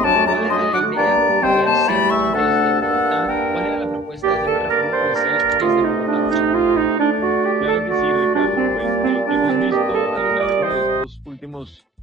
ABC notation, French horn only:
X:1
M:3/4
L:1/16
Q:1/4=131
K:Gm
V:1 name="French horn"
^F, A, F, A, F, A, F, A, B, G, B, G, | G,4 G,4 A,4 | B,4 B,6 z2 | B,4 B,4 B,4 |
A,12 | A,8 A,4 | G,4 G,4 G,4 | B,4 G,8 |]